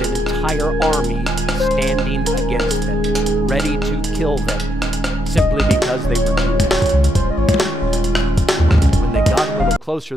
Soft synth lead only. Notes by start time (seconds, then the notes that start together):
0.04 G#4
0.48 A#4
1.60 C5
2.26 A#4
2.33 C5
2.40 A#4
2.71 G#4
5.38 D#5
6.04 C#5
6.71 C#5
7.15 C5
7.31 D#5
7.38 C#5
9.15 D#5
9.60 F5